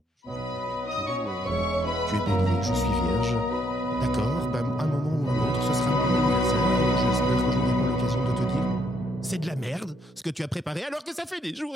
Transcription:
0.27 0.60 B1 soft
0.27 0.60 B2 soft
0.27 1.48 F#3 soft
0.27 0.83 B3 soft
0.27 0.83 B4 soft
0.27 1.48 D#5 soft
0.27 0.83 B5 medium
0.66 0.74 D#4 soft
0.66 0.75 F#4 soft
0.86 1.07 D#4 soft
0.86 1.07 D#5 medium
0.86 1.06 D#6 soft
0.86 1.08 D#6 medium
1.07 1.27 C#4 soft
1.07 1.15 D#4 soft
1.07 1.15 F#4 soft
1.07 1.27 C#5 medium
1.07 1.26 C#6 medium
1.07 1.15 C#6 medium
1.26 1.46 B3 soft
1.26 1.46 B4 soft
1.26 1.46 B5 medium
1.26 1.33 B5 soft
1.45 1.78 E1 medium
1.45 1.78 E2 medium
1.45 2.27 G#3 soft
1.45 1.85 C#4 medium
1.45 1.86 C#5 medium
1.45 2.66 E5 medium
1.45 1.85 C#6 medium
1.45 1.86 C#6 medium
1.85 2.26 B3 medium
1.85 1.93 E4 medium
1.85 1.93 G#4 medium
1.85 2.26 B4 medium
1.85 2.27 B5 medium
1.85 2.25 B5 medium
2.26 2.59 F#1 medium
2.26 2.59 F#2 medium
2.26 2.65 F#3 medium
2.26 2.46 A#3 medium
2.26 2.34 E4 soft
2.26 2.34 F#4 soft
2.26 2.45 A#4 medium
2.26 2.46 A#5 medium
2.26 2.35 A#5 medium
2.46 2.65 A#3 medium
2.46 2.65 A#4 medium
2.46 2.54 A#5 medium
2.46 2.53 A#5 medium
2.65 2.99 B1 medium
2.65 3.00 B2 medium
2.65 5.00 F#3 medium
2.65 3.49 A#3 medium
2.65 3.49 A#4 medium
2.65 5.01 D#5 medium
2.65 3.48 A#5 medium
2.65 3.49 A#5 medium
2.88 2.95 B2 soft
3.04 3.11 B2 soft
3.04 3.14 D#4 soft
3.04 3.15 F#4 soft
3.13 3.19 B2 soft
3.21 3.27 B2 soft
3.29 3.35 B2 soft
3.37 3.43 B2 soft
3.45 3.52 B2 soft
3.50 3.60 B2 soft
3.50 4.82 B3 soft
3.50 3.58 D#4 soft
3.50 3.58 F#4 soft
3.50 4.82 B4 soft
3.50 4.81 B5 medium
3.50 4.79 B5 soft
3.61 3.68 B2 soft
3.69 3.75 B2 soft
3.76 3.83 B2 soft
3.84 3.90 B2 medium
3.92 4.28 B1 soft
3.92 3.99 B2 soft
3.92 4.28 B2 medium
4.00 4.07 B2 medium
4.08 4.14 B2 medium
4.15 4.23 B2 medium
4.24 4.32 B2 medium
4.34 4.41 B2 medium
4.34 4.44 D#4 soft
4.34 4.44 F#4 soft
4.42 4.50 B2 medium
4.51 4.59 B2 medium
4.60 4.67 B2 medium
4.68 4.76 B2 medium
4.77 4.85 B2 medium
4.82 4.90 D#4 soft
4.82 4.90 F#4 soft
4.86 4.93 B2 medium
4.94 5.02 B2 medium
5.03 5.11 B2 medium
5.12 5.19 B2 medium
5.26 8.67 B1 medium
5.26 5.34 B2 medium
5.26 8.67 B2 medium
5.26 8.67 F#3 medium
5.26 8.67 B3 medium
5.26 8.67 D#4 medium
5.26 8.67 F#4 medium
5.26 8.67 B4 medium
5.26 8.67 D#5 medium
5.26 8.67 B5 medium
5.34 5.42 B2 medium
5.42 5.49 B2 medium
5.49 5.56 B2 medium
5.56 5.64 B2 medium
5.64 5.72 B2 medium
5.72 5.80 B2 medium
5.80 5.87 B2 medium
5.87 5.95 B2 medium
5.95 6.02 B2 medium
6.02 6.09 B2 medium
6.09 6.16 B2 medium
6.17 6.24 B2 medium
6.24 6.31 B2 medium
6.31 6.39 B2 medium
6.39 6.46 B2 medium
6.47 6.54 B2 medium
6.55 6.62 B2 medium
6.64 6.71 B2 medium
6.71 6.78 B2 medium
6.78 6.85 B2 medium
6.86 6.93 B2 medium
6.94 7.01 B2 medium
7.01 7.08 B2 medium
7.08 7.15 B2 medium
7.15 7.23 B2 medium
7.23 7.31 B2 medium
7.31 7.38 B2 medium
7.38 7.46 B2 medium
7.46 7.54 B2 medium
7.55 7.62 B2 medium
7.63 7.70 B2 medium
7.71 7.78 B2 medium
7.78 7.85 B2 medium
7.86 7.93 B2 medium
7.94 8.01 B2 medium
8.01 8.09 B2 medium
8.09 8.16 B2 medium
8.16 8.24 B2 medium
8.24 8.31 B2 medium
8.31 8.39 B2 medium
8.39 8.47 B2 medium
8.47 8.54 B2 medium
8.55 8.62 B2 medium
8.62 8.70 B2 medium
8.70 8.77 B2 medium
8.77 8.85 B2 medium
8.86 8.93 B2 medium
8.93 9.00 B2 medium
9.00 9.07 B2 medium
9.07 9.15 B2 medium
9.15 9.22 B2 medium
9.22 9.30 B2 medium
9.30 9.38 B2 medium

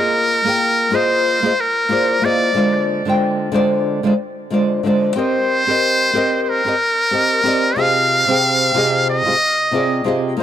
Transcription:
0.00 0.41 A#3 medium
0.00 0.42 F4 medium
0.00 0.42 G#4 medium
0.00 0.97 A#4 loud
0.00 0.43 D#5 loud
0.44 0.89 A#3 medium
0.44 0.89 F4 medium
0.44 0.90 G#4 medium
0.44 0.91 G5 loud
0.91 1.39 A#3 loud
0.91 1.39 F4 loud
0.91 1.40 G#4 loud
0.91 1.40 C5 loud
0.91 1.41 D#5 loud
0.95 1.62 C5 loud
1.43 1.51 A#3 medium
1.43 1.51 F4 medium
1.43 1.52 G#4 medium
1.43 1.52 C5 medium
1.43 1.53 D#5 loud
1.60 2.26 A#4 loud
1.89 2.19 A#3 medium
1.89 2.19 F4 medium
1.89 2.20 G#4 medium
1.89 2.20 C5 medium
1.89 2.21 D5 loud
2.22 2.52 A#3 loud
2.22 2.52 F4 medium
2.22 2.53 G#4 medium
2.22 2.53 C5 medium
2.22 2.89 D5 loud
2.22 2.54 D#5 loud
2.54 3.02 D3 medium
2.54 3.02 G#3 medium
2.54 3.03 F4 medium
2.54 3.03 C5 medium
2.54 3.04 D5 medium
3.05 3.50 D3 medium
3.05 3.50 G#3 medium
3.05 3.51 F4 medium
3.05 3.51 C5 medium
3.09 3.52 G5 loud
3.52 4.00 D3 loud
3.52 4.00 G#3 medium
3.52 4.00 F4 loud
3.52 4.01 C5 loud
3.52 4.01 D5 loud
4.03 4.12 D3 medium
4.03 4.12 G#3 medium
4.03 4.12 F4 medium
4.03 4.13 C5 medium
4.03 4.13 D5 loud
4.50 4.80 D3 medium
4.50 4.81 G#3 medium
4.50 4.81 F4 medium
4.50 4.82 C5 medium
4.50 4.82 D5 loud
4.83 5.13 D3 medium
4.83 5.14 G#3 medium
4.83 5.14 F4 medium
4.83 5.15 C5 medium
4.83 5.15 D5 loud
5.16 5.63 C4 medium
5.16 5.63 G4 medium
5.16 5.64 A#4 medium
5.16 6.43 C5 loud
5.16 5.65 D#5 medium
5.67 6.11 C4 medium
5.67 6.11 G4 medium
5.67 6.12 A#4 medium
5.67 6.13 D#5 loud
6.13 6.61 C4 loud
6.13 6.61 G4 medium
6.13 6.62 A#4 loud
6.13 6.63 D#5 loud
6.43 6.51 C5 medium
6.49 7.81 A#4 loud
6.65 6.73 C4 medium
6.65 6.73 G4 medium
6.65 6.74 A#4 medium
6.65 6.75 D#5 loud
7.11 7.41 C4 medium
7.11 7.42 G4 medium
7.11 7.42 A#4 medium
7.11 7.43 D#5 loud
7.43 7.74 C4 loud
7.43 7.74 G4 medium
7.43 7.75 D5 medium
7.43 7.76 D#5 loud
7.76 8.24 C3 medium
7.76 8.24 C4 medium
7.76 8.24 F4 medium
7.76 8.25 G4 medium
7.76 8.25 G#4 medium
7.76 8.25 D#5 medium
7.76 9.09 F5 loud
8.27 8.71 C3 medium
8.27 8.72 C4 medium
8.27 8.73 G4 medium
8.27 8.73 G#4 medium
8.27 8.73 G5 medium
8.74 9.21 C3 loud
8.74 9.22 C4 medium
8.74 9.22 F4 medium
8.74 9.23 G4 loud
8.74 9.23 G#4 loud
8.74 9.23 D#5 loud
9.10 10.09 D#5 loud
9.25 9.33 C3 medium
9.25 9.34 C4 medium
9.25 9.34 F4 medium
9.25 9.35 G4 medium
9.25 9.35 G#4 medium
9.25 9.35 D#5 medium
9.71 10.02 C3 medium
9.71 10.02 C4 medium
9.71 10.02 F4 medium
9.71 10.03 G#4 medium
9.71 10.04 D5 loud
10.04 10.34 C3 medium
10.04 10.35 C4 medium
10.04 10.35 F4 medium
10.04 10.35 G4 medium
10.04 10.36 G#4 medium
10.04 10.36 D#5 loud
10.37 10.43 A#3 medium
10.37 10.43 F4 medium

